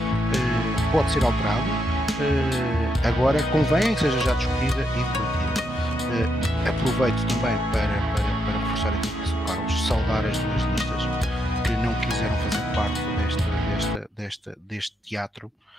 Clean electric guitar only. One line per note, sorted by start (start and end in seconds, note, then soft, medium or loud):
0.00 2.95 E3 medium
0.00 1.64 C#4 medium
0.35 1.20 G#4 medium
0.78 2.50 A3 medium
1.21 2.07 G#4 medium
1.65 3.04 C#4 medium
2.08 3.04 G#4 medium
2.52 3.04 A3 medium
2.95 6.42 D#3 medium
3.39 5.11 D#4 medium
3.82 4.68 F#4 medium
4.26 5.99 B3 medium
4.69 5.55 F#4 medium
5.13 6.52 D#4 medium
5.56 6.52 F#4 medium
6.00 6.52 B3 medium
6.43 9.90 E3 medium
6.86 8.59 C#4 medium
7.30 8.16 G#4 medium
7.73 9.46 A3 medium
8.17 9.02 G#4 medium
8.60 9.99 C#4 medium
9.04 9.99 G#4 medium
9.47 9.99 A3 medium
9.91 13.39 D#3 medium
10.34 12.07 D#4 medium
10.78 11.64 F#4 medium
11.22 12.94 B3 medium
11.65 12.52 F#4 medium
12.08 13.47 D#4 medium
12.52 12.74 E4 medium
12.74 13.48 F#4 medium
12.96 13.48 B3 medium
13.39 13.96 E3 medium
13.83 13.96 B3 medium